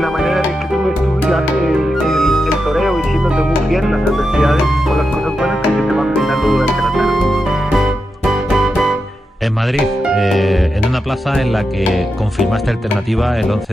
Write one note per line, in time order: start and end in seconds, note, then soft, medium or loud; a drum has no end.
0.00 0.12 G1 medium
0.00 0.18 D3 soft
0.00 0.18 G3 soft
0.00 0.17 B3 soft
0.00 0.16 G4 medium
0.00 0.10 B4 medium
0.00 1.21 G5 medium
0.18 0.92 D2 medium
0.18 0.61 D3 medium
0.18 0.43 D3 medium
0.18 0.43 G3 medium
0.18 0.44 B3 medium
0.18 0.61 D4 medium
0.18 0.43 G4 medium
0.18 0.62 D5 medium
0.44 muted nylon-string guitar stroke medium
0.44 high bongo medium
0.70 0.96 D3 medium
0.70 1.13 G3 medium
0.70 0.96 G3 medium
0.70 0.96 B3 medium
0.70 0.95 G4 medium
0.70 1.13 G4 medium
0.70 1.14 B4 medium
0.70 high bongo soft
0.96 2.19 C2 medium
0.96 1.48 D3 soft
0.96 1.48 G3 soft
0.96 1.49 B3 soft
0.96 1.49 G4 medium
0.96 high bongo medium
1.22 1.44 D#3 medium
1.22 1.44 D#4 medium
1.22 1.44 D#5 medium
1.22 low bongo medium
1.48 1.99 C3 medium
1.48 1.69 D#3 medium
1.48 1.98 D#3 medium
1.48 2.00 G3 medium
1.48 2.00 C4 medium
1.48 1.70 D#4 medium
1.48 2.00 G4 medium
1.48 1.70 D#5 medium
1.48 high bongo medium
1.73 1.95 G3 medium
1.73 1.96 G4 medium
1.73 1.96 C5 medium
1.73 high bongo soft
1.95 2.02 F6 medium
1.99 2.25 D#3 soft
1.99 2.43 D#3 medium
1.99 2.26 G3 soft
1.99 2.26 C4 medium
1.99 2.43 D#4 medium
1.99 2.25 G4 medium
1.99 2.44 D#5 medium
1.99 2.55 D#6 loud
1.99 high bongo medium
2.25 3.00 G1 medium
2.25 2.52 D#3 medium
2.25 2.52 G3 medium
2.25 2.52 C4 medium
2.25 2.51 G4 medium
2.52 2.74 G3 medium
2.52 2.74 G4 medium
2.52 2.74 B4 medium
2.52 2.81 D6 loud
2.52 muted nylon-string guitar stroke medium
2.52 high bongo medium
2.78 3.03 D3 soft
2.78 3.21 G3 medium
2.78 3.03 G3 medium
2.78 3.03 B3 medium
2.78 3.03 G4 medium
2.78 3.21 G4 medium
2.78 3.21 B4 medium
2.78 3.34 B5 medium
2.78 high bongo soft
3.03 4.27 F1 medium
3.03 3.55 D3 soft
3.03 3.55 G3 soft
3.03 3.56 B3 medium
3.03 3.56 G4 medium
3.03 high bongo soft
3.03 low bongo medium
3.29 3.73 D#4 medium
3.29 3.73 D#5 medium
3.29 3.57 G5 medium
3.29 high bongo soft
3.55 4.07 C3 medium
3.55 4.07 D#3 medium
3.55 4.07 G#3 medium
3.55 4.08 C4 medium
3.55 4.08 F4 medium
3.55 high bongo medium
3.82 4.25 G#3 medium
3.82 4.25 G#4 medium
3.82 4.25 C5 medium
3.82 high bongo soft
4.07 4.33 D#3 soft
4.07 4.33 G#3 soft
4.07 4.32 C4 medium
4.07 4.32 F4 soft
4.07 high bongo medium
4.11 4.63 D6 loud
4.33 5.07 C2 medium
4.33 4.76 D3 medium
4.33 4.59 D#3 medium
4.33 4.59 G#3 medium
4.33 4.59 C4 medium
4.33 4.76 D4 medium
4.33 4.58 F4 medium
4.33 4.77 D5 medium
4.60 4.88 C6 loud
4.60 muted nylon-string guitar stroke medium
4.60 high bongo medium
4.85 5.11 D#3 medium
4.85 5.28 G3 medium
4.85 5.11 G3 medium
4.85 5.11 D4 medium
4.85 5.28 D#4 medium
4.85 5.11 G4 medium
4.85 5.29 C5 medium
4.85 5.40 G#5 medium
4.85 high bongo soft
5.11 6.35 G#1 medium
5.11 5.62 D#3 soft
5.11 5.63 G3 soft
5.11 5.64 D4 soft
5.11 5.64 G4 medium
5.11 high bongo soft
5.11 low bongo medium
5.38 5.59 C3 medium
5.38 5.59 C4 medium
5.38 5.60 C5 medium
5.38 5.64 G5 medium
5.38 high bongo soft
5.63 5.85 C3 medium
5.63 6.14 D#3 medium
5.63 6.14 G#3 medium
5.63 6.15 C4 medium
5.63 5.86 C4 medium
5.63 6.15 D#4 medium
5.63 6.15 G#4 medium
5.63 5.86 C5 medium
5.63 high bongo medium
5.90 6.11 D#3 medium
5.90 6.11 D#4 medium
5.90 6.11 G#4 medium
5.90 high bongo soft
6.15 6.59 C3 medium
6.15 6.40 G#3 soft
6.15 6.41 C4 medium
6.15 6.59 C4 medium
6.15 6.41 D#4 medium
6.15 6.41 G#4 medium
6.15 6.59 C5 medium
6.15 6.68 C6 medium
6.15 high bongo medium
6.42 7.16 F1 medium
6.42 6.67 G#3 medium
6.42 6.67 C4 medium
6.42 6.67 D#4 medium
6.42 6.67 G#4 medium
6.67 6.89 F3 medium
6.67 6.89 F4 medium
6.67 6.90 G4 medium
6.67 6.95 B5 loud
6.67 muted nylon-string guitar stroke medium
6.67 high bongo medium
6.93 7.36 F3 medium
6.93 7.19 F3 medium
6.93 7.19 G#3 medium
6.93 7.19 C4 medium
6.93 7.37 F4 medium
6.93 7.18 G4 medium
6.93 7.37 G4 medium
6.93 7.47 C6 medium
6.93 high bongo soft
7.19 7.68 G1 medium
7.19 7.71 F3 soft
7.19 7.71 G#3 soft
7.19 7.71 C4 medium
7.19 7.72 G4 soft
7.19 high bongo soft
7.19 low bongo medium
7.45 7.67 D3 medium
7.45 7.67 D4 medium
7.45 7.67 D5 medium
7.45 7.71 B5 medium
7.45 high bongo soft
7.72 7.91 G1 medium
7.72 7.89 D3 medium
7.72 7.89 G3 medium
7.72 7.88 B3 medium
7.72 7.89 B3 medium
7.72 7.88 D4 medium
7.72 7.88 G4 medium
7.72 7.89 B5 medium
7.72 low bongo medium
8.23 8.42 G1 medium
8.23 8.40 D3 medium
8.23 8.40 G3 medium
8.23 8.40 B3 medium
8.23 8.41 D4 medium
8.23 8.40 G4 medium
8.23 8.41 B5 medium
8.23 low bongo medium
8.48 8.68 G1 medium
8.48 8.66 D3 medium
8.48 8.66 G3 medium
8.48 8.66 B3 medium
8.48 8.66 D4 medium
8.48 8.67 G4 medium
8.48 8.67 B5 medium
8.48 low bongo medium
8.75 8.94 G1 medium
8.75 8.92 D3 medium
8.75 8.92 G3 medium
8.75 8.92 B3 medium
8.75 8.92 D4 medium
8.75 8.92 G4 medium
8.75 8.93 B5 loud
8.75 low bongo medium
9.79 10.04 C3 medium
9.79 10.04 G3 medium
9.79 10.04 C4 medium
9.79 10.05 D4 medium
9.79 10.04 G4 medium
9.79 10.04 G5 medium
9.79 high bongo medium
10.04 10.30 C4 soft
10.04 10.31 D4 soft
10.04 10.30 G4 soft
10.04 10.30 F5 medium
10.04 high bongo soft
10.30 10.56 C3 medium
10.30 10.56 G3 medium
10.30 10.56 C4 medium
10.30 10.56 D4 medium
10.30 10.55 G4 medium
10.30 high bongo medium
10.56 11.30 D2 medium
10.56 10.82 C4 soft
10.56 10.82 D4 soft
10.56 10.81 G4 soft
10.82 muted nylon-string guitar stroke medium
10.82 high bongo medium
11.08 11.33 C4 soft
11.08 11.34 D4 soft
11.08 11.34 G4 soft
11.08 high bongo soft
11.33 12.58 A#1 medium
11.33 11.85 C3 medium
11.33 11.85 G3 medium
11.33 11.85 C4 medium
11.33 11.86 D4 medium
11.33 11.86 G4 medium
11.33 high bongo soft
11.33 low bongo medium
11.60 high bongo soft
11.85 12.11 D3 medium
11.85 12.11 A#3 medium
11.85 12.11 C4 medium
11.85 12.10 F4 medium
11.85 high bongo medium
12.11 12.37 A#3 soft
12.11 12.38 C4 soft
12.11 12.37 F4 soft
12.11 high bongo soft
12.37 12.63 D3 medium
12.37 12.63 A#3 medium
12.37 12.63 C4 medium
12.37 12.62 F4 medium
12.37 high bongo medium
12.63 13.13 A#2 medium
12.63 12.90 A#3 soft
12.63 12.90 C4 soft
12.63 12.89 F4 soft
12.91 muted nylon-string guitar stroke medium
12.91 high bongo medium
13.16 13.41 D#2 medium
13.16 13.41 A#3 soft
13.16 13.41 C4 soft
13.16 13.42 F4 soft
13.16 high bongo soft
13.41 13.65 D2 medium
13.41 13.65 D3 medium
13.41 13.65 A#3 medium
13.41 13.65 C4 medium
13.41 13.65 F4 medium
13.41 high bongo soft
13.41 low bongo medium